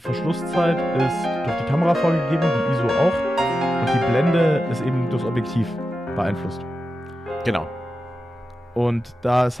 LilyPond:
<<
  \new Staff \with { instrumentName = "Grand piano" } { \time 3/4 \key f \minor \tempo 4 = 113 <aes' c''>4 <c'' g''>8 <des'' f''>8 <f'' aes''>8 <ees'' g''>8 | <des'' f''>4 <c'' ees''>4 <bes' des''>4 | <bes' des''>4 <f'' bes''>8 <f'' aes''>8 g''16 <des'' f''>8 e''16 | <c'' f''>2~ <c'' f''>8 r8 |
r2 <aes' c'' f''>4~ | <aes' c'' f''>2. | }
  \new Staff \with { instrumentName = "Grand piano" } { \time 3/4 \key f \minor f16 aes16 c'16 f'16 f16 aes16 c'16 f'16 f16 aes16 c'16 f'16 | bes16 bes16 des'16 f'16 bes16 bes16 des'16 f'16 bes16 bes16 des'16 f'16 | bes16 bes16 des'16 g'16 c16 f16 c'16 f'16 c16 g16 c'16 e'16 | f16 aes16 c'16 f'16 f16 aes16 c'16 f'16 f16 aes16 c'16 f'16 |
<f, c>2.~ | <f, c>2. | }
>>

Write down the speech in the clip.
Verschlusszeit ist durch die Kamera vorgegeben, die ISO auch. Und die Blende ist eben durchs Objektiv beeinflusst. Genau. Und da ist